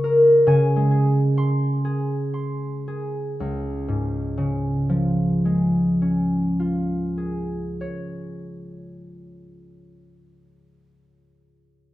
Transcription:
Already playing: C#3 C#4 A#5 C#6
0.04 A#4
0.47 C#3 G#5
0.76 G#3
0.91 G#4
1.38 C6
1.85 G#4
2.34 C6
2.88 G#4
3.40 C#2
3.88 G#2
4.38 C#3
4.89 F3
5.45 G#3
6.02 C#4
6.60 F4
7.18 G#4
7.81 C#5

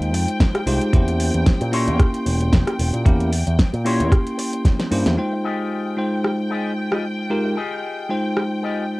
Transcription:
Already playing: D#2 G#3 D#4 F4 C5 G5
0.02 closed hi-hat
0.13 F2, muted clean electric guitar stroke, open hi-hat
0.28 muted clean electric guitar stroke, closed hi-hat
0.40 kick, snare, closed hi-hat
0.54 muted clean electric guitar stroke, cross-stick, closed hi-hat
0.66 C2 G#3 D#4 F4 G4 C5, muted clean electric guitar stroke, open hi-hat
0.81 closed hi-hat
0.92 E2 A#3 C#4 E4 G4 C5, kick, closed hi-hat
1.08 closed hi-hat
1.20 open hi-hat
1.34 E2, closed hi-hat
1.46 kick, snare, closed hi-hat
1.61 A#2, muted clean electric guitar stroke, closed hi-hat
1.72 A#3 C#4 E4 G4 A#4 C#5 C6, open hi-hat
1.87 E2, closed hi-hat
2.00 kick, cross-stick, closed hi-hat
2.14 closed hi-hat
2.26 E1, muted clean electric guitar stroke, open hi-hat
2.40 muted clean electric guitar stroke, closed hi-hat
2.53 kick, snare, closed hi-hat
2.67 muted clean electric guitar stroke, cross-stick, closed hi-hat
2.79 E1, muted clean electric guitar stroke, open hi-hat
2.93 A#2, closed hi-hat
3.05 E2 A#3 C#4 E4 G4 A#4, kick, closed hi-hat
3.20 closed hi-hat
3.33 open hi-hat
3.47 E2, closed hi-hat
3.59 kick, snare, closed hi-hat
3.73 A#2, muted clean electric guitar stroke, closed hi-hat
3.85 A#3 C#4 E4 G4 A#4 C#5 C6, open hi-hat
4.00 E2, closed hi-hat
4.12 kick, cross-stick, closed hi-hat
4.27 closed hi-hat
4.38 muted clean electric guitar stroke, open hi-hat
4.52 muted clean electric guitar stroke, closed hi-hat
4.65 kick, snare, closed hi-hat
4.79 muted clean electric guitar stroke, snare, closed hi-hat
4.91 G2 A#3 C#4 E4 G4 C5, muted clean electric guitar stroke, open hi-hat
5.06 E2, snare, closed hi-hat
5.17 G#3 D#4 F4 C5 G5
5.32 muted clean electric guitar stroke
5.44 F4 G4 G#4 D#5
5.97 G#3 D#4 F4 C5 G5
6.24 cross-stick
6.50 F4 G4 G#4 D#5
6.91 F4 G4 G#4 D#5, cross-stick
7.18 muted clean electric guitar stroke
7.30 G#3 D#4 F4 G4 A#4
7.44 muted clean electric guitar stroke
7.56 F4 G4 G#4 D#5
8.09 G#3 D#4 F4 C5 G5
8.37 cross-stick
8.63 F4 G4 G#4 D#5

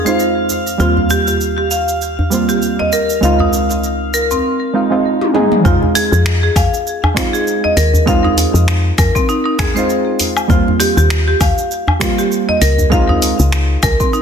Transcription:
Already playing: F2 G#3 C4 D#4 F4 F5
0.04 G#3 C4 D#4 F4 C5, djembe tone, cabasa
0.20 cabasa
0.50 djembe slap, cabasa
0.67 cabasa
0.78 D#2 G3 A#3 C4 F4, cabasa
0.97 djembe bass
1.10 G4, djembe tone, cabasa
1.27 G4, djembe slap, cabasa
1.41 cabasa
1.58 G4
1.71 F5, cabasa
1.88 cabasa
2.02 cabasa
2.19 djembe bass
2.30 G3 A#3 C4 F4, djembe slap, cabasa
2.49 G4, cabasa
2.62 cabasa
2.79 D#5, djembe slap, djembe tone
2.92 A#4, cabasa
3.10 cabasa
3.21 C#2 G#3 C4 D#4 F4 F5, cabasa
3.39 D#4, djembe bass
3.53 djembe tone, cabasa
3.70 djembe slap, cabasa
3.84 cabasa
4.14 A#4, cabasa
4.31 C4, djembe slap, djembe tone, cabasa
4.73 G#3 C4 D#4 F4
4.90 G#3 C4 D#4 F4
5.21 high tom
5.33 G#3 C4 D#4 G#4, mid tom
5.52 mid tom
5.63 F2 G#3 C4 D#4 F4, kick, cabasa
5.83 djembe bass
5.95 G#4, open hi-hat, djembe slap, djembe tone, cabasa
6.12 F2 G#4, djembe slap, cabasa
6.26 finger snap, cabasa
6.43 G#4
6.56 F2 F5, kick, open hi-hat, cabasa, low woodblock
6.73 djembe tone, cabasa
6.87 cabasa
7.03 djembe bass, low woodblock
7.14 G#3 C4 D#4 F4, finger snap, kick, open hi-hat, djembe slap, cabasa
7.33 G#4, cabasa
7.47 cabasa
7.64 D#5, djembe tone
7.77 D#2 A#4, open hi-hat, cabasa
7.94 djembe bass, cabasa
8.06 G#3 C4 D#4 F4 F5, kick, cabasa
8.24 D#4, djembe bass
8.37 open hi-hat, djembe slap, djembe tone, cabasa
8.54 F2, djembe slap, cabasa
8.68 finger snap, cabasa
8.98 F2 A#4, kick, open hi-hat, cabasa, low woodblock
9.15 C4, kick, cabasa
9.29 D#4, cabasa
9.46 D#4
9.59 G#4, finger snap, kick, open hi-hat, djembe bass, cabasa, low woodblock
9.74 G#3 C4 D#4 F4 C5, djembe tone, cabasa
9.90 cabasa
10.20 open hi-hat, djembe tone, cabasa
10.37 cabasa, low woodblock
10.48 D#2 G3 A#3 C4 F4, kick, cabasa
10.68 djembe bass
10.80 G4, open hi-hat, djembe slap, djembe tone, cabasa
10.97 D#2 G4, djembe slap, cabasa
11.10 finger snap, cabasa
11.27 G4
11.41 D#2 F5, kick, open hi-hat, cabasa, low woodblock
11.57 djembe tone, cabasa
11.71 cabasa
11.87 djembe bass, low woodblock
11.99 G3 A#3 C4 F4, finger snap, kick, open hi-hat, djembe slap, cabasa
12.18 G4, cabasa
12.32 cabasa
12.49 D#5, djembe tone
12.61 C#2 A#4, open hi-hat, cabasa
12.78 djembe bass, cabasa
12.90 G#3 C4 D#4 F4 F5, kick, cabasa
13.09 D#4, djembe bass
13.22 open hi-hat, djembe slap, djembe tone, cabasa
13.39 C#2, djembe slap, cabasa
13.52 finger snap, cabasa
13.83 C#2 A#4, kick, open hi-hat, cabasa, low woodblock
14.00 C4, kick, cabasa
14.13 D#4, cabasa

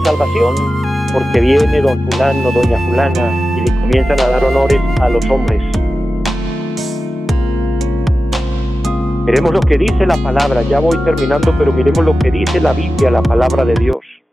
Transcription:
Already playing: F2 C#3 G#3 A#3 C4 C#4 F4
0.05 A#4 C5 C6, clap, closed hi-hat
0.36 D#6
0.56 C#3 G#3 A#3 C4 G#4, closed hi-hat
0.67 F6
0.84 G#5
1.08 C#4, closed hi-hat
1.34 F2, kick
1.59 C#3 G#3 A#3 C4 F4, kick, closed hi-hat
1.87 G#5
2.12 C#4 A5, clap, closed hi-hat
2.62 F2 D#3 F3 F#3 C4 F4 A4, kick, closed hi-hat
3.15 F3 A5, closed hi-hat
3.67 F1 A3, closed hi-hat
3.93 F1 F5, kick
4.18 F#4, clap, closed hi-hat
4.45 C2
4.70 F1 D#3 F#3 A3 C4 C#4 D#4 C6, closed hi-hat
4.79 D#4
4.97 F1, kick
5.22 A3, closed hi-hat
5.48 F1, kick
5.73 D#3 F#3 A3 C4 D#4 F4, kick, closed hi-hat
6.25 A3, clap, closed hi-hat
6.77 D#4, open hi-hat
7.28 A#1 C#3 G#3 A#3 C4 F4, kick, closed hi-hat
7.81 C#4, closed hi-hat
8.07 A#1, kick
8.32 C5, clap, closed hi-hat
8.83 C#3 G#3 A#3 C4 F4 G#4 D#6, closed hi-hat
9.36 C#4, closed hi-hat
9.62 A#1, kick
9.87 C#3 G#3 A#3 C4 F4 F#4, kick, closed hi-hat
10.14 G#4
10.40 C#4 G#4 C#5, clap, closed hi-hat
10.66 F4 C5
10.91 F4 F#4 A#4 F6, closed hi-hat
11.17 D#4 G#4
11.42 D#2 D#3 F#3 A#3 C#4 F4, kick, closed hi-hat
11.95 D#2 F#3, closed hi-hat
12.21 D#2, kick
12.47 F4, clap, closed hi-hat
12.98 D#2 D#3 F3 A#3 C#4 F4 C#6, closed hi-hat
13.05 F#3
13.25 D#2, kick
13.50 F#3, closed hi-hat
13.76 D#2, kick, cross-stick

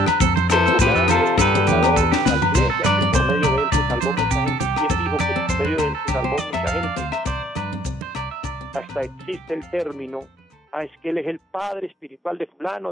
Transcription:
Already playing: C4
0.06 B4, cross-stick, high conga, low agogo, maracas
0.20 F2 C4 A4, kick, low conga, maracas
0.36 C5, high conga, maracas
0.50 E3 A4 C5, muted clean electric guitar stroke, cross-stick, closed hi-hat, low agogo, maracas
0.66 C4 A4, maracas
0.79 A2 F3 C4 G4 B4 C5, kick, maracas
0.95 F2 A4, maracas
1.08 C3 F4 A4 C5, cross-stick, closed hi-hat, high conga, low agogo, maracas
1.26 maracas
1.38 G2 D3 D4 G4 A4 B4, kick, cross-stick, low agogo, maracas
1.55 muted steel-string acoustic guitar stroke, maracas
1.67 E2 G4, closed hi-hat, high conga, maracas
1.83 C4, cross-stick, low agogo, maracas
1.96 A4, kick, maracas
2.11 D4 G4, snare, maracas
2.25 D2 C4 B4, snare, low conga, maracas
2.42 floor tom, high conga, low agogo, maracas
2.55 C2 C4 C5, kick, crash, maracas
2.70 A4
2.84 G2 B4 D5, cross-stick, closed hi-hat, high conga, low conga, low agogo, maracas
2.99 C4 D5, high conga
3.13 C2 C4 C5, kick, maracas
3.30 high conga
3.42 C2 D5, cross-stick, closed hi-hat, low conga, low agogo, maracas
3.58 E5
3.72 C2 D4 D5, kick, cross-stick, low conga, low agogo, maracas
3.90 C4
4.01 C5, closed hi-hat, high conga, maracas
4.17 A1 C4 B4, cross-stick, low agogo
4.31 C3 G4, kick, maracas
4.46 D4 A4, high conga
4.60 C2 C4 G4, closed hi-hat, low conga, maracas
4.76 cross-stick, low agogo
4.90 F2 C4 A4, kick, maracas
5.06 G4
5.19 F2 G4 D5, cross-stick, closed hi-hat, high conga, low conga, low agogo, maracas
5.36 C4 A4, high conga
5.49 F2 C4 C5, kick, maracas
5.65 B4, high conga
5.78 D2 C5, cross-stick, closed hi-hat, low conga, low agogo, maracas
5.95 A4
6.08 C2 D4 G4, kick, cross-stick, low conga, low agogo, maracas
6.24 C4 C5
6.38 D5, muted clean electric guitar stroke, closed hi-hat, high conga, maracas
6.53 F2 C4 A4 E5, cross-stick, low agogo
6.67 A4 F5, kick, maracas
6.83 D4 D5, high conga
6.96 D2 C4 C5, closed hi-hat, low conga, maracas
7.12 E5, cross-stick, low agogo
7.25 C2 C4 C5 D5, kick, maracas
7.55 G2 B4, cross-stick, closed hi-hat, high conga, low conga, low agogo
7.72 C4, high conga
7.85 C2 C4, kick, maracas
8.01 C5, high conga
8.15 C2 D5, cross-stick, closed hi-hat, low agogo
8.31 E5
8.43 C2 D4 D5, kick, cross-stick, low conga, low agogo, maracas
8.61 C4
8.73 C5, closed hi-hat, high conga, maracas
8.89 A1 C4 B4, cross-stick, low agogo
9.03 C3, kick, maracas
9.19 D4 A4, high conga
9.32 C2 C4 G4, closed hi-hat, low conga, maracas
9.48 cross-stick, low agogo
9.62 F2 C4 A4 F5, kick, maracas
9.78 G4 E5
9.90 F2 D5, muted clean electric guitar stroke, cross-stick, closed hi-hat, high conga, low conga, low agogo, maracas
10.07 C4 A4 C#5, high conga
10.21 F2 C4 C5, kick, maracas
10.37 B4, high conga
10.50 D2 A4 C5, cross-stick, closed hi-hat, low conga, low agogo, maracas
10.67 G4 A4
10.80 C2 D4 G4 A4, kick, cross-stick, low conga, low agogo, maracas
10.97 C4 C5
11.09 F4 F5, closed hi-hat, high conga, maracas
11.24 F2 C4 A4 A5, cross-stick, low agogo
11.39 A4, kick, maracas
11.56 D4 D5, high conga
11.68 F2 C4 C5, closed hi-hat, low conga, maracas
11.84 cross-stick, low agogo

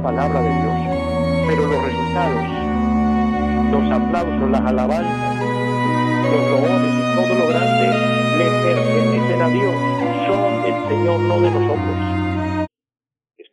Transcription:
0.04 E2 C#4 F#4 F#5
0.28 A#3
0.48 C#4
0.68 A#3
0.88 E2 C#4 C#5
0.92 C#6
1.09 A#3
1.30 C#4
1.43 B4 B5
1.50 A#3
1.69 E2 C#4 A#4 A#5
1.89 A#3
2.12 C#4
2.25 G4 G5
2.32 A#3
2.51 D2 D4 F#4 F#5
2.73 B3
2.95 D4
3.15 B3
3.35 D2 D4
3.57 B3
3.76 D4
3.98 B3
4.17 D2 D4
4.38 B3
4.59 D4
4.80 B3
4.99 B2 G#3 G#4 G#5
5.41 B4 B5
5.85 D#4
6.23 C#4 C#5 C#6
6.66 B3 D#5 D#6
7.10 A#3
7.51 B2 A3 F5 F6
7.91 D#5 D#6
8.34 G#3
8.76 A3 C#5 C#6
9.18 B3 B4 B5
9.62 C#4
10.02 A#2 D4 F4 F5
10.87 G#2 F4 A#4 A#5
11.44 G#4 G#5
11.53 F#4 F#5
11.74 F#2 D#4 F4 F5
12.38 D#4 D#5

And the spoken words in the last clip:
palabra de Dios. Pero los resultados, los aplausos, las alabanzas, los loores y todo lo grande le pertenecen a Dios, son del Señor, no de nosotros. Es